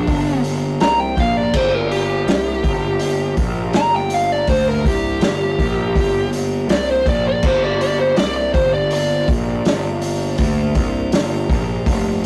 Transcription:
Already playing: tonewheel organ A#3 D4 G4, lead electric guitar D4
0.07 picked electric bass G1, kick, open hi-hat
0.44 open hi-hat
0.80 picked electric bass C2, lead electric guitar A#5, snare, open hi-hat
1.00 lead electric guitar G5
1.17 picked electric bass A#1, lead electric guitar F5, kick, open hi-hat
1.37 lead electric guitar D5
1.52 picked electric bass G1, tonewheel organ A#3 D4 G4, kick, crash
1.56 lead electric guitar C5
1.75 lead electric guitar A#4
1.91 lead electric guitar G4, open hi-hat
2.26 picked electric bass C2, snare, open hi-hat
2.63 picked electric bass G1, kick, open hi-hat
2.99 open hi-hat
3.37 picked electric bass A#1, kick, open hi-hat
3.73 picked electric bass G1, lead electric guitar A#5, snare, open hi-hat
3.96 lead electric guitar G5
4.10 open hi-hat
4.14 lead electric guitar F5
4.32 lead electric guitar D5
4.47 picked electric bass D2, tonewheel organ A#3 D4 G4, lead electric guitar C5, kick, open hi-hat
4.68 lead electric guitar A#4
4.85 picked electric bass C2, lead electric guitar G4, kick, open hi-hat
5.20 picked electric bass G1, snare, open hi-hat
5.59 picked electric bass A#1, kick, open hi-hat
5.95 picked electric bass G1, kick, open hi-hat
6.33 open hi-hat
6.68 picked electric bass C2, lead electric guitar D5, snare, open hi-hat
6.91 lead electric guitar C5
7.06 picked electric bass A#1, lead electric guitar D5, kick, open hi-hat
7.28 lead electric guitar D5
7.43 picked electric bass G1, tonewheel organ A#3 D4 G4, kick, crash
7.47 lead electric guitar C5
7.64 lead electric guitar D5
7.81 lead electric guitar D5, open hi-hat
8.00 lead electric guitar C5
8.16 picked electric bass C2, lead electric guitar D5, snare, open hi-hat
8.36 lead electric guitar D5
8.54 picked electric bass G1, lead electric guitar C5, kick, open hi-hat
8.74 lead electric guitar D5
8.91 lead electric guitar D5, open hi-hat
9.27 picked electric bass A#1, kick, open hi-hat
9.65 picked electric bass G1, snare, open hi-hat
10.02 open hi-hat
10.38 picked electric bass D2, tonewheel organ A#3 D4 G4, kick, open hi-hat
10.75 picked electric bass C2, kick, open hi-hat
11.12 picked electric bass G1, snare, open hi-hat
11.49 picked electric bass A#1, kick, open hi-hat
11.86 picked electric bass F1, kick, open hi-hat

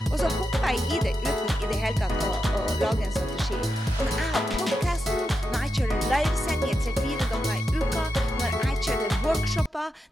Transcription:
Already playing: fm bass A2, string section B5
0.06 kick, closed hi-hat, tambourine
0.18 fm bass E1, upright piano A2 B3 G#4 A4 C#5, closed hi-hat, tambourine
0.30 fm bass A1, open hi-hat, tambourine
0.43 closed hi-hat, tambourine
0.54 upright piano A2 B3 G#4 A4 C#5, kick, clap, closed hi-hat, tambourine
0.67 closed hi-hat, tambourine
0.77 fm bass E2, open hi-hat, tambourine
0.90 upright piano A3 F#4 G#4 E5, closed hi-hat, tambourine
1.01 fm bass F#1, kick, closed hi-hat, tambourine
1.14 closed hi-hat, tambourine
1.25 fm bass F#1, upright piano A3 F#4 G#4 E5, open hi-hat, tambourine
1.38 closed hi-hat, tambourine
1.49 kick, clap, closed hi-hat, tambourine
1.62 upright piano A3 F#4 G#4 D#5, closed hi-hat, tambourine
1.73 fm bass G#2, kick, open hi-hat, tambourine
1.85 closed hi-hat, tambourine
1.96 kick, closed hi-hat, tambourine
2.09 fm bass D#1, upright piano G#2 B3 F#4 G#4 D#5, closed hi-hat, tambourine
2.20 fm bass G#1, open hi-hat, tambourine
2.33 clap, closed hi-hat, tambourine
2.44 upright piano G#2 B3 F#4 G#4 D#5, kick, clap, closed hi-hat, tambourine
2.57 closed hi-hat, tambourine
2.68 fm bass D#2, open hi-hat, tambourine
2.80 upright piano C#3 B3 E4 G#4 C#5, closed hi-hat, tambourine
2.92 fm bass C#2, kick, closed hi-hat, tambourine, noise sweep
3.04 closed hi-hat, tambourine
3.16 fm bass C#2, upright piano C#3 B3 E4 G#4 C#5, kick, open hi-hat, tambourine
3.29 closed hi-hat, tambourine
3.39 kick, clap, closed hi-hat, tambourine
3.52 upright piano A2 B3 E4 G#4 B4, clap, closed hi-hat, tambourine
3.63 fm bass A2, open hi-hat, tambourine
3.76 closed hi-hat, tambourine
3.87 kick, closed hi-hat, tambourine
4.00 fm bass E1, upright piano A2 B3 G#4 A4 C#5, closed hi-hat, tambourine
4.11 fm bass A1, open hi-hat, tambourine
4.24 closed hi-hat, tambourine
4.35 upright piano A2 B3 G#4 A4 E5, snare, clap, closed hi-hat, tambourine
4.47 snare, closed hi-hat, tambourine
4.58 open hi-hat, tambourine
4.66 snare
4.71 upright piano B3 G#4 A4 C#5, closed hi-hat, tambourine
4.82 fm bass F#1, string section C#6, kick, closed hi-hat, crash, tambourine
4.95 closed hi-hat, tambourine
5.06 fm bass F#1, upright piano A3 F#4 G#4 E5, open hi-hat, tambourine
5.18 closed hi-hat, tambourine
5.30 kick, clap, closed hi-hat, tambourine
5.42 upright piano A3 F#4 G#4 D#5, closed hi-hat, tambourine
5.53 fm bass G#2, kick, open hi-hat, tambourine
5.67 closed hi-hat, tambourine
5.78 kick, closed hi-hat, tambourine
5.90 fm bass D#1, upright piano G#2 B3 F#4 G#4 D#5, closed hi-hat, tambourine
6.01 fm bass G#1, open hi-hat, tambourine
6.14 clap, closed hi-hat, tambourine
6.25 upright piano G#2 B3 F#4 G#4 D#5, kick, clap, closed hi-hat, tambourine
6.38 closed hi-hat, tambourine
6.48 fm bass D#2, open hi-hat, tambourine
6.62 upright piano C#3 B3 E4 G#4 C#5, closed hi-hat, tambourine
6.73 fm bass C#2, kick, closed hi-hat, tambourine
6.86 closed hi-hat, tambourine
6.96 fm bass C#2, upright piano C#3 B3 E4 G#4 C#5, kick, open hi-hat, tambourine
7.09 closed hi-hat, tambourine
7.20 kick, clap, closed hi-hat, tambourine
7.33 upright piano A2 B3 E4 G#4 B4, clap, closed hi-hat, tambourine
7.44 fm bass A2, open hi-hat, tambourine
7.57 closed hi-hat, tambourine
7.68 kick, closed hi-hat, tambourine
7.81 fm bass E1, upright piano A2 B3 G#4 A4 C#5, closed hi-hat, tambourine
7.92 fm bass A1, open hi-hat, tambourine
8.05 closed hi-hat, tambourine
8.16 upright piano A2 B3 G#4 A4 C#5, kick, clap, closed hi-hat, tambourine
8.28 closed hi-hat, tambourine
8.39 fm bass E2, open hi-hat, tambourine
8.52 upright piano A3 F#4 G#4 E5, closed hi-hat, tambourine
8.63 fm bass F#1, kick, closed hi-hat, tambourine
8.76 closed hi-hat, tambourine
8.87 fm bass F#1, upright piano A3 F#4 G#4 E5, open hi-hat, tambourine
9.00 closed hi-hat, tambourine
9.10 kick, clap, closed hi-hat, tambourine
9.24 upright piano A3 F#4 G#4 D#5, closed hi-hat, tambourine
9.34 fm bass G#2, kick, open hi-hat, tambourine
9.47 closed hi-hat, tambourine
9.58 kick, closed hi-hat, tambourine

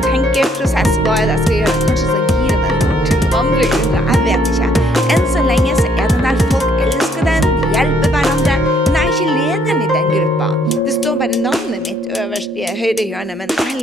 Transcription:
Already playing: 808-style bass A#1, brass ensemble C#3 A#3 C#4, tine electric piano A#3 C#4 F4 A#4, harp A#4
0.03 harp C5, closed hi-hat
0.23 harp C#5
0.34 closed hi-hat
0.44 snare, clap
0.55 closed hi-hat
0.64 808-style bass A#1
0.81 tine electric piano D#3 D#4
0.85 808-style bass D#1, brass ensemble D#3 D#4 F#4 A#4, tine electric piano F#4, harp A#4, kick, closed hi-hat
0.90 tine electric piano A#4
1.05 harp A4, cross-stick
1.17 closed hi-hat
1.46 808-style bass D#1, harp A#4, kick, closed hi-hat
1.67 harp C5, snare, clap, closed hi-hat
1.74 closed hi-hat
1.81 closed hi-hat
1.88 808-style bass D#1, harp C#5, kick, closed hi-hat
2.08 harp C5
2.29 808-style bass D#1, kick, closed hi-hat
2.49 808-style bass D#1, harp A#4, kick, closed hi-hat
2.70 harp A4, cross-stick
2.81 808-style bass D#2, kick, closed hi-hat
2.90 808-style bass F#1
3.11 808-style bass D#1, harp A#4, kick, closed hi-hat
3.22 808-style bass D#1, kick, closed hi-hat
3.31 harp C5, closed hi-hat
3.50 tine electric piano D#3 D#4 F#4, harp C#5
3.54 tine electric piano A#4
3.63 snare, closed hi-hat
3.73 808-style bass F#1, snare, clap
3.84 closed hi-hat
3.93 808-style bass D#1
4.09 tine electric piano A#3 F4
4.14 808-style bass A#1, brass ensemble C#3 A#3 C#4, harp A#4, tine electric piano A#4, kick, closed hi-hat
4.19 tine electric piano C#4
4.34 harp A4, cross-stick
4.45 closed hi-hat
4.75 808-style bass A#2, harp A#4, kick, closed hi-hat
4.96 harp C5, snare, clap, closed hi-hat
5.03 closed hi-hat
5.10 closed hi-hat
5.16 808-style bass A#1, harp C#5, kick, closed hi-hat
5.37 harp C5
5.58 808-style bass A#1, kick, closed hi-hat
5.78 808-style bass A#1, harp A#4, kick, closed hi-hat
5.99 harp A4, cross-stick
6.10 808-style bass A#1, kick, closed hi-hat
6.19 808-style bass A#1
6.30 cross-stick
6.40 808-style bass A#1, harp A#4, kick, closed hi-hat
6.51 808-style bass A#1, kick, closed hi-hat
6.60 harp C5, closed hi-hat
6.81 harp C#5
6.92 closed hi-hat
7.01 snare, clap
7.12 closed hi-hat
7.22 808-style bass A#1
7.38 tine electric piano D#3 D#4
7.42 808-style bass D#1, brass ensemble D#3 D#4 F#4 A#4, tine electric piano F#4, harp A#4, kick, closed hi-hat
7.48 tine electric piano A#4
7.63 harp A4, cross-stick
7.74 closed hi-hat
8.04 808-style bass D#1, harp A#4, kick, closed hi-hat
8.25 harp C5, snare, clap, closed hi-hat
8.31 closed hi-hat
8.38 closed hi-hat
8.45 808-style bass D#1, harp C#5, kick, closed hi-hat
8.66 harp C5
8.86 808-style bass D#1, kick, closed hi-hat
9.07 harp A#4
9.28 harp A4
9.69 harp A#4
9.89 harp C5
10.07 tine electric piano D#3 D#4 F#4, harp C#5
10.12 tine electric piano A#4
10.67 tine electric piano A#3 F4
10.71 tine electric piano C5, closed hi-hat
10.76 tine electric piano C#5
11.03 closed hi-hat
11.33 closed hi-hat
11.53 snare, clap, closed hi-hat
11.85 closed hi-hat
12.15 closed hi-hat
12.36 closed hi-hat
12.67 closed hi-hat
12.98 closed hi-hat
13.49 snare, closed hi-hat
13.59 snare, clap
13.70 closed hi-hat

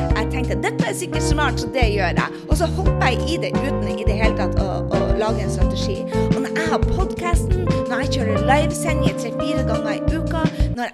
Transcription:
Already playing: reed electric piano C#3 C#4 E4 B4 E5 F#5 G#5
0.09 fingered electric bass C2, reed electric piano C3 C4 D#4 A#4, kick, closed hi-hat
0.44 closed hi-hat
0.79 snare, closed hi-hat
1.13 fingered electric bass C2, reed electric piano D#4 F4 A#4, closed hi-hat
1.31 kick
1.48 closed hi-hat
1.67 muted fingered electric bass stroke
1.82 fingered electric bass A#1, kick, closed hi-hat
2.17 snare, closed hi-hat
2.52 fingered electric bass D#2, kick, open hi-hat
2.85 fingered electric bass D2, reed electric piano D3 D4 F#4 C5, kick, closed hi-hat
3.04 snare
3.20 closed hi-hat
3.53 fingered electric bass G#1, reed electric piano G#3 F#4 A#4 C5, snare, closed hi-hat
3.90 muted fingered electric bass stroke, closed hi-hat
4.07 fingered electric bass A#1, kick
4.23 fingered electric bass G1, reed electric piano G3 D4 F4 C5, kick, closed hi-hat
4.58 fingered electric bass C2, kick, closed hi-hat
4.92 fingered electric bass A#1, reed electric piano A#3 F4 G4 C#5, snare, closed hi-hat
5.01 reed electric piano D5
5.10 kick
5.27 fingered electric bass C2, open hi-hat
5.45 fingered electric bass D2
5.61 fingered electric bass G1, reed electric piano F3 A3 C4 C5, kick, closed hi-hat
5.80 snare, closed hi-hat
5.95 closed hi-hat
6.12 fingered electric bass A#1, reed electric piano A3 A4, closed hi-hat
6.31 snare
6.48 closed hi-hat
6.57 reed electric piano A4
6.64 reed electric piano A#3 A#4, muted fingered electric bass stroke, closed hi-hat
6.83 fingered electric bass A1, kick, closed hi-hat
6.99 kick, closed hi-hat
7.17 muted fingered electric bass stroke, closed hi-hat
7.33 fingered electric bass G1, kick, closed hi-hat
7.51 kick, closed hi-hat
7.67 reed electric piano C4 C5, snare
7.86 closed hi-hat
8.03 fingered electric bass G1, closed hi-hat
8.20 fingered electric bass G2, closed hi-hat
8.29 reed electric piano C#5
8.35 fingered electric bass C2, reed electric piano D#3 A#3 D4 D5, closed hi-hat
8.55 snare, closed hi-hat
8.70 closed hi-hat
8.88 fingered electric bass C2, reed electric piano C4 C5, closed hi-hat
9.06 snare
9.24 closed hi-hat
9.40 reed electric piano D#4 D#5, muted fingered electric bass stroke, open hi-hat
9.57 fingered electric bass D2, closed hi-hat
9.74 reed electric piano D4 D5, closed hi-hat
9.92 closed hi-hat
10.08 fingered electric bass A#1, kick, closed hi-hat
10.27 closed hi-hat
10.44 muted fingered electric bass stroke, snare
10.60 fingered electric bass A#1, kick, closed hi-hat

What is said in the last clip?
Jeg tenkte dette er sikkert smart, så det gjør jeg. Og så hopper jeg i det uten i det hele tatt å, å lage en strategi. Og når jeg har podkasten, når jeg kjører livesendinger tre-fire ganger i uka, når